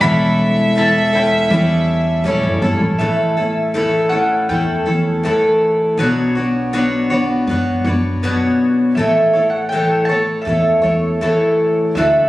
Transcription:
0.00 1.46 E1 medium
0.00 0.76 E3 medium
0.00 0.74 G3 medium
0.00 0.75 C#4 medium
0.00 0.77 E4 medium
0.00 0.77 A4 medium
0.00 2.27 E5 loud
0.00 0.77 B5 loud
0.75 1.13 G3 medium
0.75 1.13 C#4 medium
0.75 1.14 E4 medium
0.75 1.12 A4 medium
0.75 1.15 A5 medium
1.13 1.51 C#4 soft
1.13 1.51 E4 soft
1.13 1.50 A4 medium
1.13 2.22 G5 medium
1.50 2.21 E2 loud
1.50 2.23 G3 medium
1.50 2.24 C#4 medium
1.50 2.25 E4 medium
1.50 2.26 A4 medium
2.24 2.42 E1 medium
2.24 2.62 G3 medium
2.24 2.62 C#4 medium
2.24 2.63 E4 medium
2.24 2.61 A4 medium
2.24 2.63 C#5 medium
2.43 2.60 F#1 medium
2.62 2.79 G1 medium
2.62 3.00 E4 soft
2.62 2.99 A4 medium
2.62 3.00 A4 medium
2.66 3.00 C#4 soft
2.80 2.97 A1 medium
2.99 4.45 A1 medium
2.99 3.37 A2 medium
2.99 3.37 E3 medium
2.99 3.37 A3 medium
2.99 3.37 C#4 medium
2.99 3.36 E4 medium
2.99 3.36 A4 medium
2.99 4.07 E5 medium
3.37 3.74 A3 soft
3.37 3.74 C#4 soft
3.37 3.75 E4 soft
3.37 3.74 A4 soft
3.74 4.11 A2 medium
3.74 4.11 E3 medium
3.74 4.12 A3 medium
3.74 4.11 C#4 medium
3.74 4.11 E4 medium
3.74 4.09 A4 medium
4.09 4.48 A3 soft
4.09 4.49 C#4 soft
4.09 4.49 E4 soft
4.09 4.48 A4 soft
4.09 4.49 F#5 medium
4.49 4.85 E2 medium
4.49 4.86 A3 soft
4.49 4.87 C#4 medium
4.49 4.85 E4 soft
4.49 4.84 A4 soft
4.49 5.57 G5 medium
4.86 5.22 E2 medium
4.86 5.24 A3 soft
4.86 5.24 C#4 soft
4.86 5.24 E4 soft
4.86 5.23 A4 soft
5.23 5.97 A2 medium
5.23 5.98 E3 medium
5.23 5.98 A3 medium
5.23 5.99 C#4 medium
5.23 5.99 E4 medium
5.23 6.00 A4 medium
5.97 7.44 B1 medium
5.97 6.35 B2 medium
5.97 6.36 F#3 medium
5.97 6.36 B3 medium
5.97 6.36 D4 medium
5.97 6.36 F#4 medium
5.97 6.34 C#5 medium
6.35 6.72 B3 soft
6.35 6.73 D4 soft
6.35 6.74 F#4 soft
6.35 6.73 C#5 soft
6.73 7.10 B2 medium
6.73 7.11 F#3 medium
6.73 7.11 B3 medium
6.73 7.11 D4 medium
6.73 7.10 F#4 medium
6.73 7.09 C#5 medium
7.10 7.46 B3 soft
7.10 7.48 D4 soft
7.10 7.48 F#4 medium
7.10 7.48 C#5 medium
7.47 7.83 F#2 medium
7.47 7.85 B3 medium
7.47 7.86 D4 medium
7.47 7.86 F#4 medium
7.51 7.84 C#5 medium
7.84 8.20 F#2 medium
7.84 8.23 D4 soft
7.84 8.23 F#4 soft
7.84 8.23 C#5 soft
7.89 8.22 B3 soft
8.23 8.97 B2 medium
8.23 8.97 F#3 medium
8.23 8.97 B3 medium
8.23 8.98 D4 medium
8.23 8.98 F#4 medium
8.23 8.98 C#5 medium
8.95 10.42 A1 medium
8.95 9.34 A2 medium
8.95 9.35 E3 medium
8.95 9.35 A3 medium
8.95 9.35 E4 medium
8.95 9.32 C#5 medium
8.95 9.54 E5 medium
8.99 9.34 A4 medium
9.33 9.72 A3 soft
9.33 9.72 E4 soft
9.33 9.72 A4 soft
9.33 9.71 C#5 soft
9.50 9.69 F#5 medium
9.69 10.09 A2 medium
9.69 10.10 E3 medium
9.69 10.10 E4 medium
9.69 10.05 G5 medium
9.73 10.10 A3 medium
9.73 10.09 A4 medium
9.73 10.08 C#5 medium
10.05 10.46 C#5 soft
10.05 10.42 A5 medium
10.10 10.44 A3 soft
10.10 10.46 E4 soft
10.10 10.46 A4 soft
10.42 10.83 A3 medium
10.42 11.52 E5 medium
10.46 10.82 E2 medium
10.46 10.83 E4 soft
10.46 10.82 A4 soft
10.46 10.81 C#5 medium
10.82 11.19 E2 medium
10.82 11.21 A3 soft
10.82 11.21 E4 soft
10.82 11.21 A4 soft
10.82 11.20 C#5 soft
11.21 11.96 A2 medium
11.21 11.96 E3 medium
11.21 11.97 A3 medium
11.21 11.98 E4 medium
11.21 11.98 A4 medium
11.21 11.97 C#5 medium
11.95 12.29 D2 medium
11.95 12.29 D3 medium
11.95 12.29 F#3 medium
11.95 12.29 A3 medium
11.95 12.29 D4 medium
11.95 12.29 E4 medium
11.95 12.29 A4 medium
11.95 12.29 E5 medium

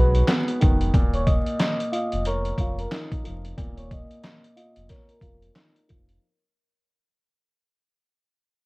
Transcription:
0.00 0.23 B1 medium
0.00 0.96 G#2 medium
0.00 0.96 F#4 medium
0.00 0.94 G#4 medium
0.00 0.25 B4 medium
0.00 0.25 B5 medium
0.15 closed hi-hat medium
0.28 0.94 B3 medium
0.28 snare loud
0.28 clap medium
0.28 closed hi-hat medium
0.48 closed hi-hat medium
0.61 0.90 F1 medium
0.61 0.94 D#3 medium
0.61 kick loud
0.61 closed hi-hat medium
0.81 closed hi-hat medium
0.94 1.39 D#1 loud
0.94 2.59 A#2 medium
0.94 kick loud
0.94 closed hi-hat medium
1.14 1.26 C#5 medium
1.14 1.26 C#6 medium
1.14 closed hi-hat medium
1.26 1.88 D#5 medium
1.26 1.89 D#6 medium
1.26 kick medium
1.26 closed hi-hat medium
1.47 closed hi-hat soft
1.60 snare loud
1.60 clap medium
1.60 closed hi-hat loud
1.80 closed hi-hat medium
1.92 2.59 F4 medium
1.92 2.22 D#5 medium
1.92 2.22 D#6 medium
1.92 closed hi-hat medium
2.12 2.53 F1 medium
2.12 closed hi-hat medium
2.25 3.91 A#4 loud
2.25 2.75 C#5 medium
2.25 2.76 C#6 medium
2.25 closed hi-hat loud
2.45 closed hi-hat medium
2.58 2.87 F1 loud
2.58 4.24 F4 medium
2.58 kick medium
2.58 closed hi-hat medium
2.79 2.91 A#4 medium
2.79 2.91 A#5 medium
2.79 closed hi-hat soft
2.91 4.56 D#4 medium
2.91 snare loud
2.91 clap medium
2.91 closed hi-hat medium
3.12 kick loud
3.12 closed hi-hat medium
3.24 3.53 F1 medium
3.24 4.89 F3 medium
3.24 closed hi-hat medium
3.45 closed hi-hat medium
3.58 4.03 D#1 loud
3.58 5.22 A#2 loud
3.58 kick loud
3.58 closed hi-hat medium
3.77 3.89 C#5 medium
3.77 3.89 C#6 medium
3.77 closed hi-hat medium
3.91 4.53 D#5 medium
3.91 4.54 D#6 medium
3.91 kick medium
3.91 closed hi-hat medium
4.11 closed hi-hat soft
4.23 snare loud
4.23 clap medium
4.23 closed hi-hat loud
4.44 closed hi-hat medium
4.56 5.21 F4 medium
4.56 4.86 D#5 medium
4.56 4.87 D#6 medium
4.56 closed hi-hat medium
4.76 4.88 F1 medium
4.76 closed hi-hat medium
4.89 6.21 A#4 loud
4.89 5.07 C#5 medium
4.89 5.08 C#6 medium
4.89 kick medium
4.89 snare soft
4.89 closed hi-hat loud
5.09 5.20 A#4 medium
5.09 5.21 A#5 medium
5.09 closed hi-hat medium
5.22 5.50 F1 loud
5.22 6.21 F4 medium
5.22 5.52 A#4 medium
5.22 5.52 A#5 medium
5.22 kick medium
5.22 closed hi-hat medium
5.43 closed hi-hat soft
5.56 6.22 D#4 medium
5.56 snare loud
5.56 clap medium
5.56 closed hi-hat medium
5.76 closed hi-hat medium
5.88 6.18 F1 medium
5.88 6.21 F3 medium
5.88 kick loud
5.88 closed hi-hat medium
6.09 closed hi-hat medium

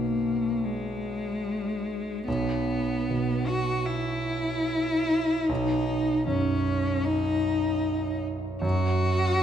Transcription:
0.00 2.22 B1 soft
0.00 2.27 B2 soft
0.00 0.66 A#3 medium
0.64 2.27 G#3 medium
2.28 5.46 B1 soft
2.28 3.49 B3 medium
3.10 5.51 B2 soft
3.47 3.88 F#4 medium
3.86 5.50 E4 medium
5.48 8.59 B1 soft
5.48 6.27 D#4 medium
6.27 8.60 F#2 soft
6.27 7.07 C#4 medium
7.05 8.24 D#4 medium
8.62 9.43 F#2 soft
8.62 9.43 F#4 medium

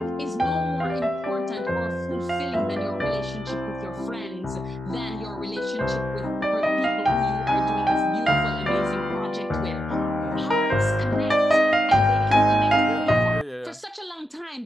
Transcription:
0.01 0.37 A3 soft
0.01 0.37 C4 soft
0.01 0.38 F4 medium
0.40 0.81 E2 medium
0.40 0.82 G5 loud
0.80 1.21 C4 soft
0.80 1.22 G4 medium
0.80 0.92 F5 medium
0.90 1.02 D5 medium
1.02 1.25 E5 medium
1.24 1.64 G3 soft
1.24 1.64 C4 soft
1.24 1.65 G4 medium
1.24 1.57 D5 medium
1.57 1.68 B4 medium
1.67 2.09 F2 medium
1.67 2.31 C5 medium
2.11 2.51 C4 soft
2.11 2.51 F4 medium
2.29 2.53 F5 medium
2.53 3.00 G2 medium
2.53 2.97 G3 soft
2.53 2.98 B3 soft
2.53 2.98 F4 soft
2.53 2.77 E5 medium
2.76 2.99 D5 medium
3.00 3.47 C2 medium
3.00 3.47 D5 medium
3.47 3.92 C4 soft
3.47 3.92 E4 soft
3.47 5.34 C5 medium
3.97 4.38 G3 soft
3.97 4.38 C4 soft
3.97 4.39 E4 soft
4.44 4.87 C2 medium
4.90 5.31 C4 soft
4.90 5.31 E4 medium
5.36 5.76 G3 soft
5.36 5.76 C4 soft
5.36 5.77 E4 soft
5.56 5.79 B4 medium
5.79 6.21 C2 medium
5.79 6.43 C5 medium
6.23 6.61 G3 soft
6.23 6.61 C4 soft
6.23 6.61 D#4 medium
6.42 6.64 D5 loud
6.63 7.02 G3 medium
6.63 7.02 C4 medium
6.63 7.02 D#4 medium
6.63 6.85 D#5 medium
6.84 7.05 F5 medium
7.06 7.46 C2 medium
7.06 7.47 G5 loud
7.47 7.85 G3 medium
7.47 7.85 C4 soft
7.47 7.86 D#4 medium
7.47 7.88 G#5 loud
7.87 8.24 G3 soft
7.87 8.25 C4 soft
7.87 8.25 D#4 medium
7.87 8.27 G5 loud
8.26 8.67 D2 medium
8.26 8.67 F5 loud
8.66 9.06 G3 medium
8.66 9.06 B3 medium
8.66 9.07 F4 medium
8.66 10.30 D5 loud
9.10 9.47 G3 medium
9.10 9.47 B3 medium
9.10 9.47 F4 medium
9.50 9.89 D#2 medium
9.90 10.27 G3 medium
9.90 10.27 C4 medium
9.90 10.27 D#4 medium
10.31 10.66 G3 medium
10.31 10.66 C4 medium
10.31 10.67 D#4 medium
10.50 10.70 A#4 loud
10.70 11.10 G#1 medium
10.70 11.30 C5 medium
11.12 11.48 G#3 medium
11.12 11.48 C4 medium
11.12 11.49 D#4 medium
11.30 11.51 D5 loud
11.51 11.87 G#3 medium
11.51 11.88 C4 medium
11.51 11.88 D#4 medium
11.51 11.71 D#5 loud
11.73 11.92 F5 loud
11.91 12.30 G#1 medium
11.91 12.31 G5 loud
12.31 12.68 G#3 medium
12.31 12.68 C4 medium
12.31 12.68 D#4 medium
12.31 12.71 G#5 loud
12.71 13.07 G#3 medium
12.71 13.07 C4 medium
12.71 13.08 D#4 medium
12.71 13.10 F5 loud
13.08 13.41 A#1 medium
13.08 13.41 D#5 loud

